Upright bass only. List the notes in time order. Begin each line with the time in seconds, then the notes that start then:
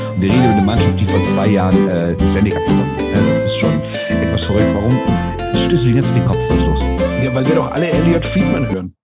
Already playing: A2
0.28 F2
0.76 F#2
1.23 G2
1.71 F2
2.19 E2
2.66 D2
3.15 A1
4.10 E2
5.05 F1
5.54 A1
6.01 B1
6.49 C2
6.97 D2
7.93 A1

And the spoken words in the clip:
Und wir reden über eine Mannschaft, die vor zwei Jahren äh, einen Stanley Cup gewonnen hat. Das ist schon etwas verrückt. Warum schüttelst du die ganze Zeit den Kopf? Was ist los? Ja, weil wir doch alle Elliot Friedman hören.